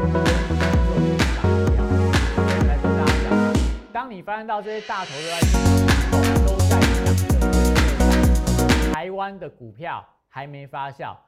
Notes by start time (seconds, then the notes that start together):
Already playing: E3 E4 F#4 B4
0.03 E2
0.15 F#3 E4 B4
0.27 kick, snare, clap
0.50 E2
0.61 F#3 E4 B4, clap
0.73 kick
0.97 E2
1.20 kick, snare, clap
1.44 F#2 F#3 G#3 C#4 F#4 G#4 A#4
1.67 kick
1.79 G#3 F#4 A#4
1.91 F#2
2.14 kick, snare, clap
2.37 F#2 G#3 F#4 A#4
2.49 clap
2.61 kick
2.84 F#2 G#3 F#4 A#4
3.08 kick, snare, clap
3.31 G#2 G#3 B3 D#4 A#4 B4
3.55 kick, snare
4.48 reverse cymbal
5.42 F#3 C#4 F#4, kick, crash, impact, shaker
5.54 F#3 A#3 C#4 A#4, closed hi-hat, shaker
5.66 F#2, open hi-hat, shaker
5.77 closed hi-hat, shaker
5.89 kick, snare, clap, shaker
6.01 closed hi-hat, shaker
6.12 F#2 F#3 A#3 C#4 A#4, open hi-hat, shaker
6.24 clap, closed hi-hat, shaker
6.36 kick, shaker
6.48 closed hi-hat, shaker
6.59 F#2, open hi-hat, shaker
6.71 F#3 A#3 C#4 A#4, closed hi-hat, shaker
6.83 kick, snare, clap, shaker
6.95 closed hi-hat, shaker
7.06 F#2, open hi-hat, shaker
7.18 closed hi-hat, shaker
7.30 B3 D#4, kick, shaker
7.41 F#3 B3 D#4 A#4, closed hi-hat, shaker
7.53 B1, open hi-hat, shaker
7.65 closed hi-hat, shaker
7.77 kick, snare, clap, shaker
7.88 closed hi-hat, shaker
8.00 B1 F#3 B3 D#4 B4, open hi-hat, shaker
8.12 clap, closed hi-hat, shaker
8.23 kick, shaker
8.35 closed hi-hat, shaker
8.47 B1, open hi-hat, shaker
8.58 F#3 B3 D#4 A#4, closed hi-hat, shaker
8.70 kick, snare, clap, shaker
8.82 closed hi-hat, shaker